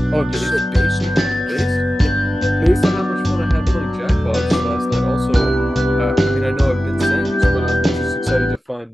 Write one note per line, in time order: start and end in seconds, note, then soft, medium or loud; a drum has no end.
0.00 0.59 B1 medium
0.00 0.32 F#3 medium
0.00 0.74 B3 medium
0.00 1.99 D4 medium
0.00 0.30 F#6 medium
0.33 1.15 F#3 medium
0.33 0.75 G6 loud
0.33 closed hi-hat medium
0.58 closed hi-hat soft
0.74 1.42 G1 medium
0.74 1.57 B3 medium
0.74 1.15 G6 medium
0.74 kick medium
0.74 closed hi-hat medium
1.00 snare soft
1.00 closed hi-hat soft
1.16 2.82 F#3 medium
1.16 2.04 A6 loud
1.16 snare medium
1.16 closed hi-hat medium
1.58 1.92 F#1 medium
1.58 2.41 B3 medium
1.58 closed hi-hat medium
1.99 2.34 G1 loud
1.99 5.34 G2 medium
1.99 3.24 D4 medium
1.99 2.87 G6 loud
1.99 kick loud
1.99 closed hi-hat medium
2.41 2.96 G1 medium
2.41 4.09 B3 medium
2.41 closed hi-hat medium
2.66 kick medium
2.83 3.66 F#3 medium
2.83 4.52 D6 medium
2.83 snare loud
2.83 closed hi-hat medium
3.25 3.92 G1 loud
3.25 5.34 D4 medium
3.25 closed hi-hat medium
3.51 kick medium
3.67 4.50 F#3 medium
3.67 kick medium
3.67 closed hi-hat medium
4.09 4.76 E1 medium
4.09 4.34 A3 medium
4.09 kick medium
4.09 closed hi-hat medium
4.34 4.91 B3 medium
4.34 snare soft
4.34 closed hi-hat soft
4.50 5.45 F#3 medium
4.50 5.38 D6 medium
4.50 snare medium
4.50 closed hi-hat medium
4.92 5.26 B1 medium
4.92 5.75 B3 medium
4.92 closed hi-hat medium
5.33 5.68 C2 medium
5.33 8.56 C3 medium
5.33 6.78 B3 medium
5.33 6.78 D4 medium
5.33 6.79 E4 medium
5.33 6.59 E4 medium
5.33 6.79 G4 medium
5.33 5.76 F#6 loud
5.33 kick loud
5.33 closed hi-hat medium
5.76 6.09 C2 medium
5.76 7.41 B3 medium
5.76 6.16 F#6 medium
5.76 closed hi-hat medium
6.17 6.51 G1 medium
6.17 6.99 G3 medium
6.17 6.99 F#6 medium
6.17 snare loud
6.17 closed hi-hat medium
6.59 7.27 F#1 medium
6.59 8.56 E4 medium
6.59 kick medium
6.59 closed hi-hat medium
7.00 7.83 G3 medium
7.00 7.37 B3 medium
7.00 7.38 D4 medium
7.00 7.38 E4 medium
7.00 7.38 G4 medium
7.00 7.44 G6 loud
7.00 closed hi-hat medium
7.25 closed hi-hat soft
7.42 8.10 E1 medium
7.42 8.53 B3 medium
7.42 8.25 B3 medium
7.42 8.53 D4 medium
7.42 8.53 E4 medium
7.42 8.54 G4 medium
7.42 7.83 G6 medium
7.42 kick medium
7.42 closed hi-hat medium
7.68 closed hi-hat soft
7.84 8.56 G3 medium
7.84 8.29 G6 medium
7.84 snare medium
7.84 closed hi-hat medium
8.26 8.56 A1 medium
8.26 8.56 B3 medium
8.26 8.56 F#6 medium
8.26 closed hi-hat medium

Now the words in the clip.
Oh, You based. said based? Oh no. Based? based on how much fun I had playing Jackbox last night. Also, uh, I mean, I know I've been saying this, but I'm just excited to find